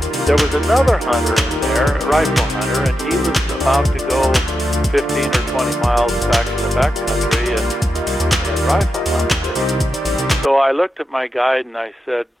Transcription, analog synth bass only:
0.13 C2
0.27 D#2
1.13 D#2
1.38 D#2
1.62 C2
2.12 A1
2.25 C2
3.11 C2
3.36 A1
3.61 D2
4.10 C2
4.24 D2
5.09 D2
5.34 D2
5.84 G1
6.08 F1
6.22 G1
7.07 G1
7.33 A#1
7.82 D#2
8.07 C2
8.20 D#2
9.06 D#2
9.31 D#2
9.56 C2
10.05 A1
10.18 C2

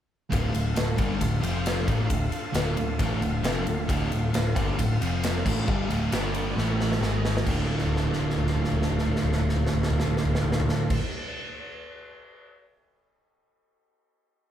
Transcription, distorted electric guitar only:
0.30 D2 A2 D3
0.53 D2 A2
0.76 D2 A2
0.97 G2 D3 G3
1.19 D2 A2
1.41 F2 C3 F3
1.86 A2 E3 A3
2.08 D2 A2
2.53 D2 A2 D3
2.77 D2 A2
2.99 A2 E3 A3
3.21 D2 A2
3.43 F2 C3 F3
3.66 D2 A2
3.88 D2 A2 D3
4.10 D2 A2
4.33 D2 A2
4.55 G2 D3 G3
4.78 D2 A2
5.01 F2 C3 F3
5.44 A2 E3 A3
5.67 G2 D3 G3
5.89 D2 A2 D3
6.12 G2 D3 G3
6.55 A2 E3 A3
7.00 G#2 D#3 G#3
7.44 D2 A2
7.48 D3

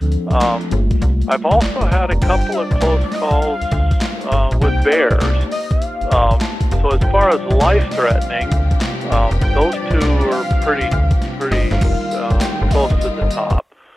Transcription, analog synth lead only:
2.23 G5
2.53 D5
3.13 D#5
3.32 F5
4.63 G5
4.93 D5
5.52 D#5
5.71 F5
7.03 G5
7.33 D5
7.92 D#5
8.11 F5
9.43 G5
9.73 D5
10.32 F5
11.51 D#5
11.71 F5
12.31 G5
12.72 D#5
12.91 D#5

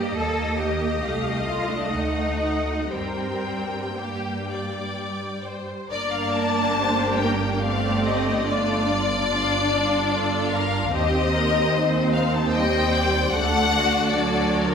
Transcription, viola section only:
Already playing: A#3
0.17 A#3
1.04 A3
2.93 G3
5.92 A#3 D4
7.62 A3 C4
8.46 A3 D4
8.86 D4
9.29 F4
9.71 F4
10.93 C4 G4
11.72 C4 D#4
12.53 G3 C4
13.34 A3 D4
14.14 F#3

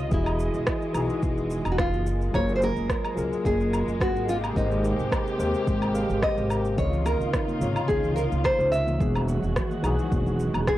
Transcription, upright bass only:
0.12 E1
0.54 E1
0.95 B1
1.23 E1
1.65 E1
1.93 F#1
2.34 F#1
2.76 F#1
3.17 C#2
3.45 F#1
3.88 F#1
4.15 G#1
4.56 G#1
4.99 G#1
5.39 D#2
5.67 G#1
6.10 G#1
6.38 G#1
6.78 C#2
7.21 C#2
7.61 G#1
7.89 C#2
8.32 C#2
8.59 C#2
9.00 E1
9.42 E1
9.83 B1
10.12 E1
10.54 E1

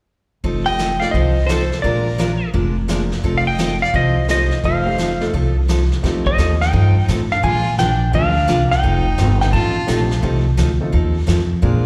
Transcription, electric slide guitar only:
0.66 G5
1.00 F5
1.11 D#5
1.47 C5
1.82 D5
3.37 F5
3.47 G5
3.82 F5
3.96 D#5
4.31 D#5
4.65 F5
6.27 D#5
6.61 G5
7.32 F5
7.44 G#5
7.79 G5
8.15 F5
8.71 G5
9.41 G5
9.53 A5

